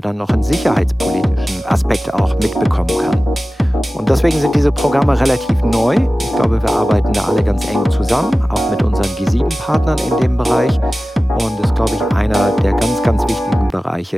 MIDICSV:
0, 0, Header, 1, 4, 480
1, 0, Start_track
1, 0, Key_signature, -6, "minor"
1, 0, Tempo, 472441
1, 300, Time_signature, 4, 2, 24, 8
1, 13922, End_track
2, 0, Start_track
2, 0, Title_t, "Violin section"
2, 0, Program_c, 0, 48
2, 297, Note_on_c, 0, 78, 68
2, 298, Note_on_c, 0, 73, 74
2, 301, Note_on_c, 0, 87, 83
2, 3863, Note_off_c, 0, 73, 0
2, 3863, Note_off_c, 0, 78, 0
2, 3864, Note_off_c, 0, 87, 0
2, 3898, Note_on_c, 0, 59, 71
2, 3901, Note_on_c, 0, 62, 76
2, 3902, Note_on_c, 0, 80, 67
2, 3904, Note_on_c, 0, 86, 88
2, 7938, Note_off_c, 0, 59, 0
2, 7940, Note_off_c, 0, 62, 0
2, 7940, Note_off_c, 0, 80, 0
2, 7941, Note_off_c, 0, 86, 0
2, 7976, Note_on_c, 0, 78, 68
2, 7979, Note_on_c, 0, 73, 76
2, 7979, Note_on_c, 0, 87, 87
2, 11542, Note_off_c, 0, 78, 0
2, 11543, Note_off_c, 0, 73, 0
2, 11543, Note_off_c, 0, 87, 0
2, 11576, Note_on_c, 0, 59, 73
2, 11577, Note_on_c, 0, 86, 86
2, 11578, Note_on_c, 0, 62, 81
2, 11580, Note_on_c, 0, 80, 72
2, 13922, Note_off_c, 0, 59, 0
2, 13922, Note_off_c, 0, 62, 0
2, 13922, Note_off_c, 0, 80, 0
2, 13922, Note_off_c, 0, 86, 0
2, 13922, End_track
3, 0, Start_track
3, 0, Title_t, "Clav"
3, 0, Program_c, 1, 7
3, 294, Note_on_c, 1, 58, 65
3, 294, Note_on_c, 1, 61, 59
3, 297, Note_on_c, 1, 63, 59
3, 301, Note_on_c, 1, 66, 58
3, 304, Note_on_c, 1, 70, 71
3, 641, Note_off_c, 1, 58, 0
3, 641, Note_off_c, 1, 61, 0
3, 642, Note_off_c, 1, 63, 0
3, 644, Note_off_c, 1, 66, 0
3, 646, Note_off_c, 1, 70, 0
3, 669, Note_on_c, 1, 58, 72
3, 672, Note_on_c, 1, 61, 65
3, 674, Note_on_c, 1, 63, 66
3, 677, Note_on_c, 1, 66, 63
3, 677, Note_on_c, 1, 70, 78
3, 743, Note_off_c, 1, 58, 0
3, 745, Note_off_c, 1, 61, 0
3, 746, Note_off_c, 1, 63, 0
3, 747, Note_off_c, 1, 66, 0
3, 747, Note_off_c, 1, 70, 0
3, 1015, Note_on_c, 1, 58, 82
3, 1017, Note_on_c, 1, 61, 76
3, 1018, Note_on_c, 1, 63, 73
3, 1021, Note_on_c, 1, 66, 76
3, 1022, Note_on_c, 1, 70, 91
3, 1361, Note_off_c, 1, 58, 0
3, 1362, Note_off_c, 1, 61, 0
3, 1363, Note_off_c, 1, 63, 0
3, 1364, Note_off_c, 1, 66, 0
3, 1365, Note_off_c, 1, 70, 0
3, 1391, Note_on_c, 1, 58, 83
3, 1394, Note_on_c, 1, 61, 74
3, 1396, Note_on_c, 1, 63, 73
3, 1397, Note_on_c, 1, 66, 70
3, 1399, Note_on_c, 1, 70, 89
3, 1464, Note_off_c, 1, 58, 0
3, 1466, Note_off_c, 1, 61, 0
3, 1466, Note_off_c, 1, 63, 0
3, 1467, Note_off_c, 1, 66, 0
3, 1468, Note_off_c, 1, 70, 0
3, 1870, Note_on_c, 1, 58, 82
3, 1871, Note_on_c, 1, 61, 72
3, 1874, Note_on_c, 1, 63, 72
3, 1876, Note_on_c, 1, 66, 76
3, 1879, Note_on_c, 1, 68, 89
3, 1944, Note_off_c, 1, 58, 0
3, 1944, Note_off_c, 1, 61, 0
3, 1945, Note_off_c, 1, 63, 0
3, 1947, Note_off_c, 1, 66, 0
3, 1948, Note_off_c, 1, 68, 0
3, 2214, Note_on_c, 1, 58, 64
3, 2217, Note_on_c, 1, 61, 60
3, 2218, Note_on_c, 1, 63, 61
3, 2220, Note_on_c, 1, 66, 58
3, 2223, Note_on_c, 1, 70, 72
3, 2561, Note_off_c, 1, 58, 0
3, 2562, Note_off_c, 1, 61, 0
3, 2563, Note_off_c, 1, 63, 0
3, 2564, Note_off_c, 1, 66, 0
3, 2565, Note_off_c, 1, 70, 0
3, 2592, Note_on_c, 1, 58, 74
3, 2594, Note_on_c, 1, 61, 69
3, 2596, Note_on_c, 1, 63, 64
3, 2597, Note_on_c, 1, 66, 68
3, 2600, Note_on_c, 1, 70, 82
3, 2664, Note_off_c, 1, 58, 0
3, 2665, Note_off_c, 1, 61, 0
3, 2667, Note_off_c, 1, 63, 0
3, 2667, Note_off_c, 1, 66, 0
3, 2668, Note_off_c, 1, 70, 0
3, 2931, Note_on_c, 1, 58, 83
3, 2933, Note_on_c, 1, 61, 71
3, 2937, Note_on_c, 1, 63, 77
3, 2938, Note_on_c, 1, 66, 76
3, 2939, Note_on_c, 1, 70, 93
3, 3279, Note_off_c, 1, 58, 0
3, 3280, Note_off_c, 1, 61, 0
3, 3282, Note_off_c, 1, 63, 0
3, 3283, Note_off_c, 1, 66, 0
3, 3283, Note_off_c, 1, 70, 0
3, 3312, Note_on_c, 1, 58, 85
3, 3314, Note_on_c, 1, 61, 74
3, 3317, Note_on_c, 1, 63, 72
3, 3319, Note_on_c, 1, 66, 71
3, 3322, Note_on_c, 1, 70, 91
3, 3384, Note_off_c, 1, 58, 0
3, 3386, Note_off_c, 1, 61, 0
3, 3387, Note_off_c, 1, 63, 0
3, 3388, Note_off_c, 1, 66, 0
3, 3390, Note_off_c, 1, 70, 0
3, 3796, Note_on_c, 1, 58, 80
3, 3799, Note_on_c, 1, 61, 74
3, 3800, Note_on_c, 1, 63, 78
3, 3802, Note_on_c, 1, 66, 73
3, 3804, Note_on_c, 1, 68, 92
3, 3866, Note_off_c, 1, 58, 0
3, 3868, Note_off_c, 1, 61, 0
3, 3868, Note_off_c, 1, 63, 0
3, 3870, Note_off_c, 1, 66, 0
3, 3870, Note_off_c, 1, 68, 0
3, 4134, Note_on_c, 1, 59, 63
3, 4136, Note_on_c, 1, 62, 62
3, 4137, Note_on_c, 1, 65, 60
3, 4140, Note_on_c, 1, 68, 60
3, 4143, Note_on_c, 1, 70, 74
3, 4481, Note_off_c, 1, 59, 0
3, 4482, Note_off_c, 1, 62, 0
3, 4482, Note_off_c, 1, 65, 0
3, 4484, Note_off_c, 1, 68, 0
3, 4485, Note_off_c, 1, 70, 0
3, 4510, Note_on_c, 1, 59, 71
3, 4511, Note_on_c, 1, 62, 65
3, 4513, Note_on_c, 1, 65, 67
3, 4514, Note_on_c, 1, 68, 67
3, 4518, Note_on_c, 1, 70, 77
3, 4583, Note_off_c, 1, 59, 0
3, 4584, Note_off_c, 1, 62, 0
3, 4585, Note_off_c, 1, 65, 0
3, 4586, Note_off_c, 1, 68, 0
3, 4588, Note_off_c, 1, 70, 0
3, 4850, Note_on_c, 1, 59, 83
3, 4853, Note_on_c, 1, 62, 77
3, 4854, Note_on_c, 1, 65, 73
3, 4856, Note_on_c, 1, 68, 74
3, 4857, Note_on_c, 1, 70, 87
3, 5199, Note_off_c, 1, 59, 0
3, 5200, Note_off_c, 1, 62, 0
3, 5201, Note_off_c, 1, 65, 0
3, 5202, Note_off_c, 1, 68, 0
3, 5203, Note_off_c, 1, 70, 0
3, 5233, Note_on_c, 1, 59, 80
3, 5235, Note_on_c, 1, 62, 73
3, 5235, Note_on_c, 1, 65, 77
3, 5238, Note_on_c, 1, 68, 71
3, 5240, Note_on_c, 1, 70, 86
3, 5305, Note_off_c, 1, 59, 0
3, 5306, Note_off_c, 1, 62, 0
3, 5306, Note_off_c, 1, 65, 0
3, 5308, Note_off_c, 1, 68, 0
3, 5308, Note_off_c, 1, 70, 0
3, 5713, Note_on_c, 1, 59, 81
3, 5716, Note_on_c, 1, 62, 71
3, 5716, Note_on_c, 1, 65, 75
3, 5720, Note_on_c, 1, 68, 73
3, 5722, Note_on_c, 1, 70, 91
3, 5785, Note_off_c, 1, 59, 0
3, 5786, Note_off_c, 1, 65, 0
3, 5787, Note_off_c, 1, 62, 0
3, 5788, Note_off_c, 1, 68, 0
3, 5789, Note_off_c, 1, 70, 0
3, 6057, Note_on_c, 1, 59, 69
3, 6058, Note_on_c, 1, 62, 63
3, 6062, Note_on_c, 1, 65, 61
3, 6062, Note_on_c, 1, 68, 60
3, 6066, Note_on_c, 1, 70, 75
3, 6402, Note_off_c, 1, 59, 0
3, 6403, Note_off_c, 1, 62, 0
3, 6405, Note_off_c, 1, 65, 0
3, 6405, Note_off_c, 1, 68, 0
3, 6407, Note_off_c, 1, 70, 0
3, 6432, Note_on_c, 1, 59, 74
3, 6435, Note_on_c, 1, 62, 67
3, 6435, Note_on_c, 1, 65, 70
3, 6437, Note_on_c, 1, 68, 63
3, 6441, Note_on_c, 1, 70, 80
3, 6505, Note_off_c, 1, 59, 0
3, 6506, Note_off_c, 1, 62, 0
3, 6506, Note_off_c, 1, 65, 0
3, 6507, Note_off_c, 1, 68, 0
3, 6509, Note_off_c, 1, 70, 0
3, 6778, Note_on_c, 1, 59, 77
3, 6779, Note_on_c, 1, 62, 72
3, 6781, Note_on_c, 1, 65, 76
3, 6784, Note_on_c, 1, 68, 78
3, 6786, Note_on_c, 1, 70, 93
3, 7123, Note_off_c, 1, 59, 0
3, 7123, Note_off_c, 1, 62, 0
3, 7124, Note_off_c, 1, 65, 0
3, 7126, Note_off_c, 1, 68, 0
3, 7127, Note_off_c, 1, 70, 0
3, 7156, Note_on_c, 1, 59, 81
3, 7156, Note_on_c, 1, 62, 74
3, 7157, Note_on_c, 1, 65, 72
3, 7161, Note_on_c, 1, 68, 72
3, 7163, Note_on_c, 1, 70, 89
3, 7226, Note_off_c, 1, 59, 0
3, 7227, Note_off_c, 1, 62, 0
3, 7227, Note_off_c, 1, 65, 0
3, 7229, Note_off_c, 1, 68, 0
3, 7230, Note_off_c, 1, 70, 0
3, 7392, Note_on_c, 1, 59, 71
3, 7395, Note_on_c, 1, 62, 64
3, 7395, Note_on_c, 1, 65, 65
3, 7399, Note_on_c, 1, 68, 64
3, 7400, Note_on_c, 1, 70, 76
3, 7841, Note_off_c, 1, 59, 0
3, 7843, Note_off_c, 1, 62, 0
3, 7843, Note_off_c, 1, 65, 0
3, 7845, Note_off_c, 1, 68, 0
3, 7845, Note_off_c, 1, 70, 0
3, 7870, Note_on_c, 1, 59, 88
3, 7871, Note_on_c, 1, 62, 77
3, 7875, Note_on_c, 1, 65, 82
3, 7875, Note_on_c, 1, 68, 76
3, 7878, Note_on_c, 1, 74, 98
3, 7951, Note_off_c, 1, 59, 0
3, 7952, Note_off_c, 1, 62, 0
3, 7954, Note_off_c, 1, 65, 0
3, 7954, Note_off_c, 1, 68, 0
3, 7955, Note_off_c, 1, 74, 0
3, 8348, Note_on_c, 1, 58, 72
3, 8353, Note_on_c, 1, 61, 65
3, 8354, Note_on_c, 1, 63, 67
3, 8355, Note_on_c, 1, 66, 66
3, 8358, Note_on_c, 1, 70, 78
3, 8422, Note_off_c, 1, 58, 0
3, 8425, Note_off_c, 1, 61, 0
3, 8425, Note_off_c, 1, 63, 0
3, 8426, Note_off_c, 1, 66, 0
3, 8428, Note_off_c, 1, 70, 0
3, 8691, Note_on_c, 1, 58, 81
3, 8692, Note_on_c, 1, 61, 76
3, 8694, Note_on_c, 1, 63, 74
3, 8696, Note_on_c, 1, 66, 77
3, 8699, Note_on_c, 1, 70, 91
3, 9039, Note_off_c, 1, 58, 0
3, 9040, Note_off_c, 1, 61, 0
3, 9041, Note_off_c, 1, 63, 0
3, 9042, Note_off_c, 1, 66, 0
3, 9043, Note_off_c, 1, 70, 0
3, 9066, Note_on_c, 1, 58, 82
3, 9068, Note_on_c, 1, 61, 77
3, 9071, Note_on_c, 1, 63, 75
3, 9073, Note_on_c, 1, 66, 76
3, 9076, Note_on_c, 1, 70, 87
3, 9142, Note_off_c, 1, 58, 0
3, 9143, Note_off_c, 1, 61, 0
3, 9144, Note_off_c, 1, 63, 0
3, 9145, Note_off_c, 1, 66, 0
3, 9146, Note_off_c, 1, 70, 0
3, 9545, Note_on_c, 1, 58, 81
3, 9549, Note_on_c, 1, 61, 77
3, 9550, Note_on_c, 1, 63, 74
3, 9555, Note_on_c, 1, 66, 73
3, 9556, Note_on_c, 1, 68, 90
3, 9621, Note_off_c, 1, 58, 0
3, 9623, Note_off_c, 1, 61, 0
3, 9624, Note_off_c, 1, 63, 0
3, 9626, Note_off_c, 1, 66, 0
3, 9626, Note_off_c, 1, 68, 0
3, 9891, Note_on_c, 1, 58, 67
3, 9892, Note_on_c, 1, 61, 61
3, 9896, Note_on_c, 1, 63, 61
3, 9897, Note_on_c, 1, 66, 57
3, 9897, Note_on_c, 1, 70, 77
3, 10239, Note_off_c, 1, 58, 0
3, 10240, Note_off_c, 1, 61, 0
3, 10241, Note_off_c, 1, 63, 0
3, 10242, Note_off_c, 1, 66, 0
3, 10242, Note_off_c, 1, 70, 0
3, 10271, Note_on_c, 1, 58, 73
3, 10274, Note_on_c, 1, 61, 68
3, 10274, Note_on_c, 1, 63, 68
3, 10277, Note_on_c, 1, 66, 63
3, 10278, Note_on_c, 1, 70, 84
3, 10344, Note_off_c, 1, 58, 0
3, 10345, Note_off_c, 1, 63, 0
3, 10346, Note_off_c, 1, 61, 0
3, 10347, Note_off_c, 1, 66, 0
3, 10347, Note_off_c, 1, 70, 0
3, 10618, Note_on_c, 1, 58, 88
3, 10618, Note_on_c, 1, 61, 77
3, 10623, Note_on_c, 1, 63, 77
3, 10624, Note_on_c, 1, 66, 73
3, 10625, Note_on_c, 1, 70, 89
3, 10963, Note_off_c, 1, 58, 0
3, 10963, Note_off_c, 1, 61, 0
3, 10965, Note_off_c, 1, 63, 0
3, 10966, Note_off_c, 1, 66, 0
3, 10966, Note_off_c, 1, 70, 0
3, 10993, Note_on_c, 1, 58, 79
3, 10995, Note_on_c, 1, 61, 76
3, 10998, Note_on_c, 1, 63, 71
3, 11000, Note_on_c, 1, 66, 77
3, 11002, Note_on_c, 1, 70, 91
3, 11065, Note_off_c, 1, 58, 0
3, 11066, Note_off_c, 1, 61, 0
3, 11067, Note_off_c, 1, 63, 0
3, 11068, Note_off_c, 1, 66, 0
3, 11070, Note_off_c, 1, 70, 0
3, 11475, Note_on_c, 1, 58, 80
3, 11476, Note_on_c, 1, 61, 79
3, 11477, Note_on_c, 1, 63, 73
3, 11480, Note_on_c, 1, 66, 78
3, 11480, Note_on_c, 1, 68, 95
3, 11546, Note_off_c, 1, 58, 0
3, 11546, Note_off_c, 1, 61, 0
3, 11547, Note_off_c, 1, 63, 0
3, 11548, Note_off_c, 1, 66, 0
3, 11549, Note_off_c, 1, 68, 0
3, 11816, Note_on_c, 1, 59, 67
3, 11818, Note_on_c, 1, 62, 62
3, 11819, Note_on_c, 1, 65, 62
3, 11822, Note_on_c, 1, 68, 62
3, 11823, Note_on_c, 1, 70, 75
3, 12162, Note_off_c, 1, 59, 0
3, 12163, Note_off_c, 1, 62, 0
3, 12163, Note_off_c, 1, 65, 0
3, 12165, Note_off_c, 1, 68, 0
3, 12165, Note_off_c, 1, 70, 0
3, 12194, Note_on_c, 1, 59, 74
3, 12197, Note_on_c, 1, 62, 65
3, 12197, Note_on_c, 1, 65, 68
3, 12202, Note_on_c, 1, 68, 68
3, 12203, Note_on_c, 1, 70, 82
3, 12265, Note_off_c, 1, 59, 0
3, 12267, Note_off_c, 1, 62, 0
3, 12267, Note_off_c, 1, 65, 0
3, 12270, Note_off_c, 1, 68, 0
3, 12270, Note_off_c, 1, 70, 0
3, 12541, Note_on_c, 1, 59, 85
3, 12543, Note_on_c, 1, 62, 80
3, 12545, Note_on_c, 1, 65, 81
3, 12547, Note_on_c, 1, 68, 75
3, 12549, Note_on_c, 1, 70, 93
3, 12884, Note_off_c, 1, 59, 0
3, 12885, Note_off_c, 1, 62, 0
3, 12886, Note_off_c, 1, 65, 0
3, 12887, Note_off_c, 1, 68, 0
3, 12888, Note_off_c, 1, 70, 0
3, 12916, Note_on_c, 1, 59, 78
3, 12920, Note_on_c, 1, 62, 76
3, 12922, Note_on_c, 1, 65, 73
3, 12924, Note_on_c, 1, 68, 76
3, 12924, Note_on_c, 1, 70, 91
3, 12987, Note_off_c, 1, 59, 0
3, 12988, Note_off_c, 1, 62, 0
3, 12990, Note_off_c, 1, 65, 0
3, 12990, Note_off_c, 1, 68, 0
3, 12991, Note_off_c, 1, 70, 0
3, 13396, Note_on_c, 1, 59, 82
3, 13397, Note_on_c, 1, 62, 76
3, 13400, Note_on_c, 1, 65, 74
3, 13402, Note_on_c, 1, 70, 91
3, 13403, Note_on_c, 1, 68, 75
3, 13466, Note_off_c, 1, 59, 0
3, 13467, Note_off_c, 1, 62, 0
3, 13468, Note_off_c, 1, 65, 0
3, 13470, Note_off_c, 1, 68, 0
3, 13470, Note_off_c, 1, 70, 0
3, 13737, Note_on_c, 1, 59, 67
3, 13738, Note_on_c, 1, 62, 62
3, 13742, Note_on_c, 1, 65, 60
3, 13743, Note_on_c, 1, 68, 64
3, 13745, Note_on_c, 1, 70, 72
3, 13922, Note_off_c, 1, 59, 0
3, 13922, Note_off_c, 1, 62, 0
3, 13922, Note_off_c, 1, 65, 0
3, 13922, Note_off_c, 1, 68, 0
3, 13922, Note_off_c, 1, 70, 0
3, 13922, End_track
4, 0, Start_track
4, 0, Title_t, "Drums"
4, 298, Note_on_c, 9, 36, 109
4, 400, Note_off_c, 9, 36, 0
4, 536, Note_on_c, 9, 46, 96
4, 638, Note_off_c, 9, 46, 0
4, 779, Note_on_c, 9, 36, 109
4, 880, Note_off_c, 9, 36, 0
4, 1017, Note_on_c, 9, 46, 81
4, 1119, Note_off_c, 9, 46, 0
4, 1258, Note_on_c, 9, 36, 109
4, 1360, Note_off_c, 9, 36, 0
4, 1494, Note_on_c, 9, 46, 101
4, 1596, Note_off_c, 9, 46, 0
4, 1738, Note_on_c, 9, 36, 109
4, 1840, Note_off_c, 9, 36, 0
4, 1975, Note_on_c, 9, 46, 85
4, 2077, Note_off_c, 9, 46, 0
4, 2218, Note_on_c, 9, 36, 113
4, 2319, Note_off_c, 9, 36, 0
4, 2455, Note_on_c, 9, 46, 97
4, 2556, Note_off_c, 9, 46, 0
4, 2697, Note_on_c, 9, 36, 114
4, 2798, Note_off_c, 9, 36, 0
4, 2933, Note_on_c, 9, 46, 87
4, 3034, Note_off_c, 9, 46, 0
4, 3177, Note_on_c, 9, 36, 115
4, 3278, Note_off_c, 9, 36, 0
4, 3416, Note_on_c, 9, 46, 105
4, 3517, Note_off_c, 9, 46, 0
4, 3656, Note_on_c, 9, 36, 114
4, 3758, Note_off_c, 9, 36, 0
4, 3897, Note_on_c, 9, 46, 90
4, 3998, Note_off_c, 9, 46, 0
4, 4138, Note_on_c, 9, 36, 117
4, 4239, Note_off_c, 9, 36, 0
4, 4376, Note_on_c, 9, 46, 98
4, 4478, Note_off_c, 9, 46, 0
4, 4618, Note_on_c, 9, 36, 113
4, 4720, Note_off_c, 9, 36, 0
4, 4857, Note_on_c, 9, 46, 85
4, 4959, Note_off_c, 9, 46, 0
4, 5100, Note_on_c, 9, 36, 113
4, 5202, Note_off_c, 9, 36, 0
4, 5339, Note_on_c, 9, 46, 106
4, 5440, Note_off_c, 9, 46, 0
4, 5581, Note_on_c, 9, 36, 113
4, 5682, Note_off_c, 9, 36, 0
4, 5819, Note_on_c, 9, 46, 88
4, 5921, Note_off_c, 9, 46, 0
4, 6061, Note_on_c, 9, 36, 120
4, 6163, Note_off_c, 9, 36, 0
4, 6300, Note_on_c, 9, 46, 96
4, 6402, Note_off_c, 9, 46, 0
4, 6541, Note_on_c, 9, 36, 111
4, 6642, Note_off_c, 9, 36, 0
4, 6781, Note_on_c, 9, 46, 84
4, 6883, Note_off_c, 9, 46, 0
4, 7020, Note_on_c, 9, 36, 114
4, 7122, Note_off_c, 9, 36, 0
4, 7258, Note_on_c, 9, 46, 106
4, 7360, Note_off_c, 9, 46, 0
4, 7499, Note_on_c, 9, 36, 111
4, 7601, Note_off_c, 9, 36, 0
4, 7736, Note_on_c, 9, 46, 89
4, 7837, Note_off_c, 9, 46, 0
4, 7980, Note_on_c, 9, 36, 112
4, 8081, Note_off_c, 9, 36, 0
4, 8217, Note_on_c, 9, 46, 91
4, 8319, Note_off_c, 9, 46, 0
4, 8459, Note_on_c, 9, 36, 107
4, 8561, Note_off_c, 9, 36, 0
4, 8698, Note_on_c, 9, 46, 85
4, 8800, Note_off_c, 9, 46, 0
4, 8938, Note_on_c, 9, 36, 105
4, 9040, Note_off_c, 9, 36, 0
4, 9179, Note_on_c, 9, 46, 98
4, 9280, Note_off_c, 9, 46, 0
4, 9419, Note_on_c, 9, 36, 114
4, 9521, Note_off_c, 9, 36, 0
4, 9659, Note_on_c, 9, 46, 88
4, 9761, Note_off_c, 9, 46, 0
4, 9899, Note_on_c, 9, 36, 105
4, 10001, Note_off_c, 9, 36, 0
4, 10137, Note_on_c, 9, 46, 94
4, 10238, Note_off_c, 9, 46, 0
4, 10380, Note_on_c, 9, 36, 103
4, 10482, Note_off_c, 9, 36, 0
4, 10619, Note_on_c, 9, 46, 86
4, 10720, Note_off_c, 9, 46, 0
4, 10860, Note_on_c, 9, 36, 106
4, 10962, Note_off_c, 9, 36, 0
4, 11100, Note_on_c, 9, 46, 97
4, 11202, Note_off_c, 9, 46, 0
4, 11341, Note_on_c, 9, 36, 104
4, 11443, Note_off_c, 9, 36, 0
4, 11580, Note_on_c, 9, 46, 84
4, 11681, Note_off_c, 9, 46, 0
4, 11822, Note_on_c, 9, 36, 111
4, 11923, Note_off_c, 9, 36, 0
4, 12060, Note_on_c, 9, 46, 94
4, 12162, Note_off_c, 9, 46, 0
4, 12301, Note_on_c, 9, 36, 99
4, 12403, Note_off_c, 9, 36, 0
4, 12539, Note_on_c, 9, 46, 82
4, 12641, Note_off_c, 9, 46, 0
4, 12781, Note_on_c, 9, 36, 99
4, 12883, Note_off_c, 9, 36, 0
4, 13020, Note_on_c, 9, 46, 98
4, 13121, Note_off_c, 9, 46, 0
4, 13260, Note_on_c, 9, 36, 100
4, 13362, Note_off_c, 9, 36, 0
4, 13499, Note_on_c, 9, 46, 86
4, 13601, Note_off_c, 9, 46, 0
4, 13739, Note_on_c, 9, 36, 115
4, 13841, Note_off_c, 9, 36, 0
4, 13922, End_track
0, 0, End_of_file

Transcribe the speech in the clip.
dann noch einen sicherheitspolitischen Aspekt auch mitbekommen kann. Und deswegen sind diese Programme relativ neu. Ich glaube, wir arbeiten da alle ganz eng zusammen, auch mit unseren G7-Partnern in dem Bereich. Und ist, glaube ich, einer der ganz, ganz wichtigen Bereiche,